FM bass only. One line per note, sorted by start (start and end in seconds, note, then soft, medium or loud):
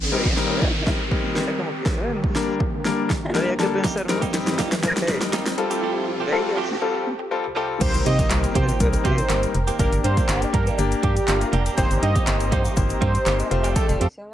7.81 7.90 C2 loud
7.94 8.02 C2 loud
8.06 8.22 C3 loud
8.31 8.47 C2 loud
8.55 8.72 C3 loud
8.80 8.96 C2 loud
9.05 9.21 C3 medium
9.30 9.46 G1 medium
9.55 9.71 F1 loud
9.79 9.88 G1 loud
9.92 10.00 G1 loud
10.04 10.20 G2 medium
10.29 10.45 G1 loud
10.54 10.70 G2 loud
10.79 10.95 G1 loud
11.03 11.19 G2 loud
11.28 11.44 G1 medium
11.53 11.69 F1 loud
11.78 11.86 G1 loud
11.91 11.98 G1 loud
12.03 12.19 G2 loud
12.27 12.54 G1 loud
12.52 12.68 G2 loud
12.77 12.93 G1 loud
13.02 13.18 G2 loud
13.26 13.43 G1 loud
13.51 13.76 F1 medium
13.89 13.97 F1 loud
14.01 14.09 F2 medium